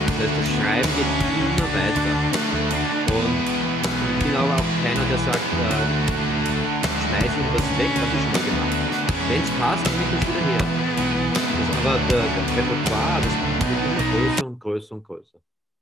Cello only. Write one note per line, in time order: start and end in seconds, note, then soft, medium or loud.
0.00 0.12 G#3 loud
0.10 0.49 A3 medium
0.48 0.84 B3 loud
0.85 1.61 C#4 loud
1.60 2.37 D4 loud
2.36 2.75 A3 loud
2.73 3.09 D4 loud
3.09 3.80 B3 loud
3.84 4.63 B3 loud
4.61 5.35 G#3 medium
5.72 6.43 A3 loud
6.48 6.64 A3 loud
6.85 7.23 G#3 medium
7.22 7.58 A3 loud
7.59 8.35 C#4 loud
8.33 8.90 B3 loud
9.09 9.80 C#4 loud
10.22 11.74 B3 loud
11.73 12.11 A3 medium
12.09 12.46 C#4 loud
12.46 12.82 B3 medium
12.84 13.20 A3 medium
13.21 13.62 A3 medium
13.60 13.98 B3 loud
13.96 14.41 D#4 loud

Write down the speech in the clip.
Das heißt, das Schreiben geht immer weiter. Und, und ich bin aber auch keiner, der sagt, äh, ich, ich schmeiße irgendwas weg, was ich schon mal gemacht habe. Wenn es passt, nehme ich das wieder her. Das, mhm. aber der, das Repertoire, das wird immer größer und größer und größer.